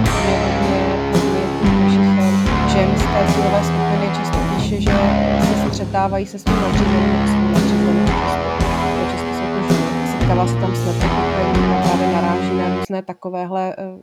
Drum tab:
CC |x---------------|----------------|----------------|
HH |----o---o---o---|o---o---o---o---|o---o---o---o---|
SD |--o-o-------o---|--o-o-------o---|----o-------o---|
BD |o-----o--o-o----|o-o-----oo----o-|o-----o--o-o----|